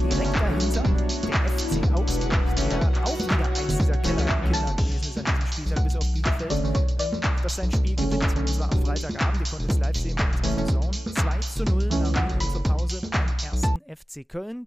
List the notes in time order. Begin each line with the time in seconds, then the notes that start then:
Already playing: A3 B3 D4 F#4 C#5
0.10 F#1 D3 A3 C#4, open hi-hat, tambourine
0.24 D3 A3 C#4, open hi-hat, tambourine
0.35 kick, clap, tambourine
0.49 B1 D3 A3 C#4
0.60 open hi-hat, tambourine
0.74 closed hi-hat, tambourine
0.84 E1 F#3 G3 D4 E4 F#4, kick, tambourine
0.98 closed hi-hat
1.09 open hi-hat, tambourine
1.23 closed hi-hat, tambourine, high conga
1.34 kick, clap, tambourine
1.48 closed hi-hat
1.52 B4
1.58 F#5, open hi-hat, tambourine
1.71 E1, closed hi-hat, tambourine, low conga
1.83 kick, tambourine, high conga
1.97 closed hi-hat
2.08 E1, open hi-hat, tambourine
2.21 closed hi-hat, tambourine
2.32 kick, clap, tambourine
2.56 F#1 E3 A3 C#4 F#4 E5, open hi-hat, tambourine
2.70 E1 E3 A3 C#4, closed hi-hat, tambourine
2.81 kick, tambourine
2.95 clap, closed hi-hat
3.05 C#5, open hi-hat, tambourine
3.20 closed hi-hat, tambourine, high conga
3.30 kick, clap, tambourine
3.44 closed hi-hat
3.55 open hi-hat, tambourine
3.69 F#1, closed hi-hat, tambourine, low conga
3.80 kick, tambourine, high conga
3.94 closed hi-hat
4.04 E1 E3 A3 C#4, open hi-hat, tambourine
4.17 C#2 E3 A3 C#4, open hi-hat, tambourine
4.29 C#2 E5, kick, clap, tambourine
4.42 E3 A3 C#4
4.53 B1 A5, open hi-hat, tambourine
4.67 F#1, closed hi-hat, tambourine
4.78 B1, kick, closed hi-hat, crash, tambourine
4.92 closed hi-hat, tambourine
5.03 open hi-hat, tambourine
5.17 tambourine, high conga
5.27 kick, clap, closed hi-hat, tambourine
5.41 closed hi-hat, tambourine
5.52 open hi-hat, tambourine
5.66 B1, tambourine
5.76 F#5, kick, closed hi-hat, tambourine, high conga
5.90 closed hi-hat, tambourine
6.01 B1, open hi-hat, tambourine
6.16 tambourine
6.25 E5, kick, clap, closed hi-hat, tambourine
6.39 closed hi-hat, tambourine
6.50 F#1 D3 A3 C#4 D5, open hi-hat, tambourine
6.63 A1 D3 A3 C#4, tambourine
6.75 C#5, kick, closed hi-hat, tambourine
6.89 closed hi-hat, tambourine
6.99 D5, open hi-hat, tambourine
7.12 tambourine, high conga
7.24 kick, clap, closed hi-hat, tambourine
7.38 closed hi-hat, tambourine
7.49 open hi-hat, tambourine
7.62 B1, tambourine
7.73 kick, closed hi-hat, tambourine, high conga
7.87 closed hi-hat, tambourine
7.97 F#1 D3 A3 C#4, open hi-hat, tambourine
8.11 D3 A3 C#4, open hi-hat, tambourine
8.22 kick, clap, closed hi-hat, tambourine
8.35 B1 D3 A3 C#4, closed hi-hat, tambourine
8.47 open hi-hat, tambourine
8.61 tambourine
8.71 E1 F#3 G3 D4, kick, closed hi-hat, tambourine
8.85 closed hi-hat, tambourine
8.96 open hi-hat, tambourine
9.09 tambourine, high conga
9.21 kick, clap, closed hi-hat, tambourine
9.34 closed hi-hat, tambourine
9.45 open hi-hat, tambourine
9.59 E1, tambourine
9.69 kick, closed hi-hat, tambourine, high conga
9.84 closed hi-hat, tambourine
9.94 E1, open hi-hat, tambourine
10.09 tambourine
10.19 kick, clap, closed hi-hat, tambourine
10.33 closed hi-hat, tambourine
10.43 F#1 E3 A3 C#4, open hi-hat, tambourine
10.57 E1 E3 A3 C#4, tambourine
10.68 kick, closed hi-hat, tambourine
10.82 closed hi-hat, tambourine
10.93 open hi-hat, tambourine
11.06 tambourine, high conga
11.17 kick, clap, closed hi-hat, tambourine
11.31 closed hi-hat, tambourine
11.42 open hi-hat, tambourine
11.56 F#1, tambourine
11.66 kick, closed hi-hat, tambourine, high conga
11.80 closed hi-hat, tambourine
11.90 C#2 E3 A3 C#4, open hi-hat, tambourine
12.05 open hi-hat, tambourine
12.16 F#5, kick, clap, closed hi-hat, tambourine
12.29 F#1, closed hi-hat, tambourine
12.40 B5, open hi-hat, tambourine
12.55 tambourine
12.65 B1, kick, closed hi-hat, tambourine
12.79 closed hi-hat, tambourine
12.90 open hi-hat, tambourine
13.03 tambourine, high conga
13.14 kick, clap, closed hi-hat, tambourine
13.28 closed hi-hat, tambourine
13.39 open hi-hat, tambourine
13.52 B1, tambourine
13.63 A5, kick, closed hi-hat, tambourine, high conga